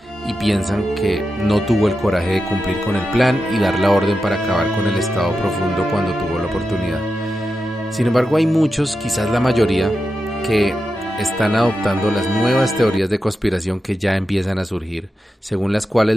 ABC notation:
X:1
M:6/8
L:1/16
Q:3/8=56
K:Dm
V:1 name="Violin"
z6 d6 | e6 c2 B2 c2 | ^c6 d2 =c2 d2 | ^c8- c z3 |
d6 d6 | e6 g6 |]
V:2 name="Violin"
f2 d2 f2 d2 f2 d2 | G2 B2 G2 B2 G2 B2 | e2 ^c2 e2 f2 d2 f2 | e2 ^c2 e2 c2 e2 d2 |
f2 d2 f2 d2 f2 d2 | G2 B2 G2 B2 G2 B2 |]
V:3 name="Viola"
F4 A2 G4 F2 | E4 D2 E6 | E4 G2 F6 | E8- E2 z2 |
F4 A2 G4 F2 | E4 D2 E6 |]
V:4 name="Cello" clef=bass
D,,12 | G,,12 | A,,6 D,6 | A,,8- A,,2 z2 |
D,,12 | G,,12 |]